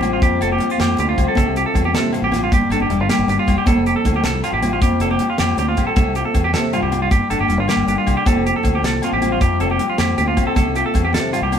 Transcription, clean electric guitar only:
Already playing: G4
0.13 F4
0.23 G4
0.42 A4
0.52 G4
0.71 F4
0.81 G4
1.00 G4
1.09 F4
1.28 A4
1.38 A4
1.57 G4
1.66 A4
1.85 G4
1.95 A4
2.14 muted clean electric guitar stroke
2.24 G4
2.44 F4
2.54 G4
2.72 A4
2.82 G4
3.01 F4
3.10 G4
3.29 G4
3.39 F4
3.58 G4
3.67 A4
3.87 G4
3.96 A4
4.16 G4
4.25 A4
4.44 F4
4.54 G4
4.73 F4
4.82 G4
5.01 A4
5.11 G4
5.30 F4
5.39 G4
5.59 G4
5.68 F4
5.87 A4
5.96 A4
6.16 G4
6.25 A4
6.44 G4
6.54 A4
6.73 F4
6.83 G4
7.02 F4
7.11 G4
7.30 A4
7.41 G4
7.60 F4
7.69 G4
7.89 G4
7.98 F4
8.17 G4
8.27 A4
8.46 G4
8.56 A4
8.75 G4
8.85 A4
9.04 F4
9.13 G4
9.32 F4
9.42 G4
9.61 A4
9.71 G4
9.89 F4
9.99 G4
10.18 G4
10.28 F4
10.47 A4
10.56 A4
10.76 G4
10.86 A4
11.05 G4
11.14 A4
11.33 F4
11.43 G4

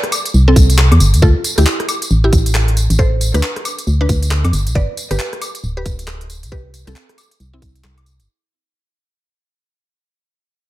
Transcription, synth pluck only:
0.48 C4 A4
1.22 F4 A4
1.58 E4 G4
2.24 E4 G4
2.99 A4 C5
3.34 D4 B4
4.01 D4 B4
4.75 B4 D5
5.11 G4 B4
5.77 G4 B4
6.52 G4 B4
6.87 C4 A4
7.53 C4 E4

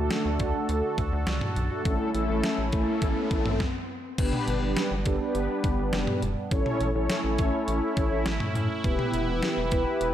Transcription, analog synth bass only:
0.25 D2
0.40 D2
0.69 D2
0.98 D2
1.13 D2
1.27 C#2
1.56 B1
1.85 A1
2.15 A1
2.29 A1
2.58 A1
2.73 A1
3.02 A1
3.31 A1
3.46 A1
4.18 G1
4.47 G1
4.62 G1
4.91 G1
5.06 G1
5.35 G1
5.64 G1
5.78 G1
5.93 F#1
6.22 E1
6.51 A1
6.81 A1
6.95 A1
7.24 A1
7.39 A1
7.68 A1
7.97 A1
8.12 A1
8.26 A1
8.55 A2
8.84 E1
9.14 E1
9.28 E1
9.57 E1
9.72 E1
10.01 E1

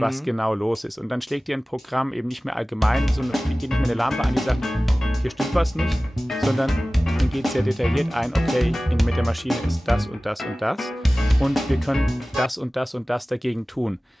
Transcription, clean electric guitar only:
2.82 muted clean electric guitar stroke
2.94 A3 D#4 G#4 C#5
3.07 muted clean electric guitar stroke
3.20 muted clean electric guitar stroke
3.32 muted clean electric guitar stroke
3.45 muted clean electric guitar stroke
3.71 A3 D#4 G#4 C#5
3.84 muted clean electric guitar stroke
3.97 muted clean electric guitar stroke
4.11 A3 D#4 G#4 C#5
4.24 muted clean electric guitar stroke
4.36 muted clean electric guitar stroke
4.50 muted clean electric guitar stroke
4.62 A3 D#4 G#4 C#5
4.76 muted clean electric guitar stroke
4.88 muted clean electric guitar stroke
5.01 A3 D#4 G#4 C#5
5.15 muted clean electric guitar stroke
5.28 muted clean electric guitar stroke
5.40 muted clean electric guitar stroke
5.53 muted clean electric guitar stroke
5.79 A3 D#4 G#4 C#5
5.92 muted clean electric guitar stroke
6.04 muted clean electric guitar stroke
6.30 A3 D#4 G#4 D#5
6.42 muted clean electric guitar stroke
6.55 muted clean electric guitar stroke
6.68 A3 D#4 G#4 C#5
6.81 muted clean electric guitar stroke
6.95 muted clean electric guitar stroke
7.06 B3 F#4 G#4 D5
7.20 muted clean electric guitar stroke
7.33 muted clean electric guitar stroke
7.46 muted clean electric guitar stroke
7.59 muted clean electric guitar stroke
7.84 B3 F#4 G#4 D5
7.97 muted clean electric guitar stroke
8.10 muted clean electric guitar stroke
8.35 B3 F#4 G#4 E5
8.49 muted clean electric guitar stroke
8.61 muted clean electric guitar stroke
8.74 B3 F#4 G#4 D5
8.86 muted clean electric guitar stroke
8.99 muted clean electric guitar stroke
9.12 B3 F#4 G#4 D5
9.25 muted clean electric guitar stroke
9.38 muted clean electric guitar stroke
9.51 muted clean electric guitar stroke
9.63 muted clean electric guitar stroke
9.88 B3 F#4 G#4 D5
10.01 muted clean electric guitar stroke
10.14 muted clean electric guitar stroke
10.40 B3 F#4 G#4 E5
10.53 muted clean electric guitar stroke
10.66 muted clean electric guitar stroke
10.78 B3 F#4 G#4 D5
10.92 muted clean electric guitar stroke
11.04 muted clean electric guitar stroke
11.17 A3 D#4 G#4 C#5
11.29 muted clean electric guitar stroke
11.42 muted clean electric guitar stroke
11.56 muted clean electric guitar stroke
11.69 muted clean electric guitar stroke
11.94 A3 D#4 G#4 C#5
12.07 muted clean electric guitar stroke
12.20 muted clean electric guitar stroke

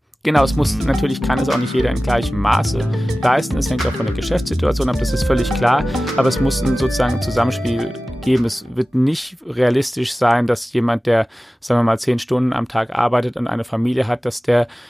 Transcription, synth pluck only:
0.36 A3
0.80 E4
0.93 G3
1.22 A3
1.37 C4
1.51 E4
1.79 A4
2.07 G3
2.23 D4
2.65 E4
2.80 G4
2.93 A4
3.09 A4
3.37 E4
3.51 C4
3.66 A4
3.94 G4
4.08 D4
4.23 E4
4.93 A3
5.37 E4
5.51 G3
5.79 A3
5.94 B3
6.08 E4
6.36 A4
6.65 G3
6.80 D4
7.22 E4
7.37 G4
7.50 A4
7.65 A4
7.94 E4
8.08 B3
8.23 A4
8.52 G4
8.65 A3
8.80 A3
8.94 E4
9.09 B3
9.22 A3

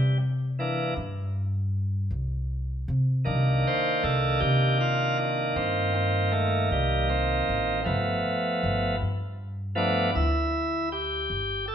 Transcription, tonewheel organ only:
Already playing: G3
0.59 E3 A#3 D4
3.25 D#3 A#3 D4
3.67 C5
4.04 A4
4.40 G4
4.81 F4
5.18 D4
5.56 C4
5.95 C4
6.32 A3
6.72 G3
7.10 C4
7.85 F3 A3 B3
9.75 F3 A3 B3 D4
10.15 E4
10.92 G4
11.68 A4

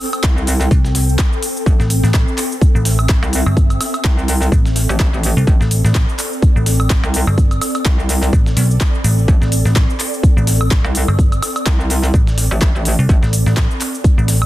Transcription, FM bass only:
0.71 C2
1.80 A1
2.04 A1
2.75 A1
3.46 G1
4.52 A1
5.37 C2
5.61 A1
5.85 A1
6.56 A1
7.27 G1
8.33 A1
8.57 B1
9.04 A1
9.42 A1
9.65 A1
10.37 A1
11.08 G1
12.14 A1
12.99 C2
13.23 A1
13.46 A1
14.18 A1

